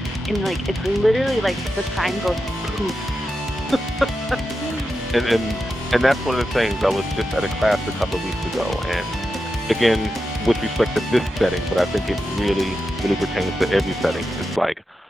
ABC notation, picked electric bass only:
X:1
M:4/4
L:1/16
Q:1/4=148
K:Dmix
V:1 name="Picked electric bass" clef=bass
E,,, E,,, E,,, E,,, D,, E,,, E,,, E,,, G,,, E,,,2 E,,, G,,,3 E,,, | A,,,2 A,,,2 A,,,2 E,,,2 A,,,2 G,,2 A,,,2 D,,2 | D,,2 D,,2 D,,2 A,,,2 D,,2 C,2 D,,2 ^D,,2 | E,,,2 E,,,2 E,,,2 B,,,2 E,,,2 D,,2 E,,,2 =F,,,2 |
F,,,2 F,,,2 F,,,2 C,,2 F,,,2 E,,2 F,,,2 F,,2 | A,,,2 A,,,2 A,,,2 E,,,2 A,,,2 G,,2 E,,2 D,,2 | D,,2 D,,2 D,,2 A,,,2 D,,2 C,2 D,,2 D,,2 | E,,,2 E,,,2 E,,,2 B,,,2 E,,,2 D,,2 E,,,2 E,,2 |
F,,,2 F,,,2 F,,,2 C,,2 F,,,2 E,,2 F,,,2 F,,2 |]